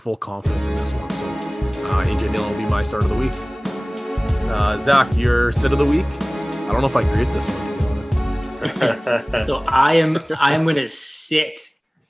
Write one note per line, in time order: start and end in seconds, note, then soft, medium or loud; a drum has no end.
0.44 0.98 C#2 loud
0.44 1.05 E3 medium
0.44 1.05 G#3 medium
0.44 1.05 C#4 medium
0.44 1.05 D#4 medium
0.44 1.05 G#4 loud
0.44 kick loud
0.44 closed hi-hat medium
0.77 closed hi-hat medium
1.10 1.70 E3 loud
1.10 1.70 G#3 medium
1.10 1.70 C#4 medium
1.10 1.70 D#4 medium
1.10 1.70 G#4 loud
1.10 snare loud
1.10 closed hi-hat medium
1.42 closed hi-hat medium
1.61 1.71 B1 medium
1.73 2.93 E3 loud
1.73 2.93 G#3 medium
1.73 2.93 C#4 loud
1.73 2.93 D#4 medium
1.73 2.93 G#4 loud
1.73 closed hi-hat medium
1.92 kick loud
2.04 2.31 C#2 loud
2.04 kick medium
2.04 closed hi-hat medium
2.37 snare loud
2.37 closed hi-hat loud
2.69 2.85 C#2 medium
2.69 kick medium
2.69 closed hi-hat medium
3.00 3.27 F#1 loud
3.00 3.60 A3 medium
3.00 3.61 C#4 medium
3.00 3.61 F#4 loud
3.00 kick loud
3.00 closed hi-hat medium
3.33 closed hi-hat medium
3.63 5.43 A3 loud
3.63 5.44 C#4 medium
3.63 5.44 F#4 loud
3.63 snare loud
3.63 closed hi-hat medium
3.97 closed hi-hat medium
4.17 4.27 G#1 medium
4.29 4.55 F#1 loud
4.29 kick medium
4.29 closed hi-hat medium
4.60 kick medium
4.60 closed hi-hat medium
4.92 snare loud
4.92 closed hi-hat loud
5.12 kick loud
5.24 5.51 B1 medium
5.24 kick loud
5.24 closed hi-hat medium
5.55 6.08 C#2 loud
5.55 6.16 E3 loud
5.55 6.16 G#3 medium
5.55 6.16 C#4 medium
5.55 6.16 D#4 medium
5.55 6.16 G#4 loud
5.55 kick loud
5.55 closed hi-hat medium
5.88 closed hi-hat medium
6.21 6.80 E3 loud
6.21 6.80 G#3 medium
6.21 6.81 C#4 medium
6.21 6.81 D#4 medium
6.21 6.81 G#4 loud
6.21 snare loud
6.21 closed hi-hat medium
6.52 closed hi-hat medium
6.72 6.82 B1 medium
6.83 8.03 E3 loud
6.83 8.03 G#3 loud
6.83 8.04 C#4 loud
6.83 8.04 D#4 loud
6.83 8.04 G#4 loud
6.83 closed hi-hat medium
7.03 kick loud
7.15 7.42 C#2 loud
7.15 kick medium
7.15 closed hi-hat medium
7.48 snare loud
7.48 closed hi-hat loud
7.80 7.96 C#2 medium
7.80 kick medium
7.80 closed hi-hat medium
8.11 8.38 F#1 loud
8.11 8.71 A3 medium
8.11 8.71 C#4 medium
8.11 8.72 F#4 loud
8.11 kick loud
8.11 closed hi-hat medium
8.43 closed hi-hat medium
8.74 10.54 A3 loud
8.74 10.54 C#4 medium
8.74 10.55 F#4 loud
8.74 snare loud
8.74 closed hi-hat medium
9.08 closed hi-hat medium
9.27 9.37 G#1 medium
9.39 9.66 F#1 medium
9.39 kick loud
9.39 closed hi-hat medium
9.70 kick medium
9.70 closed hi-hat medium
9.90 closed hi-hat medium
10.03 snare loud
10.03 closed hi-hat loud
10.23 kick medium
10.35 10.61 E1 medium
10.35 kick medium
10.35 closed hi-hat medium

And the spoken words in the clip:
full confidence in this one. So uh, AJ Dillon will be my start of the week. Uh, Zach, your sit of the week. I don't know if I agree with this one to be honest. So I am I am going to sit,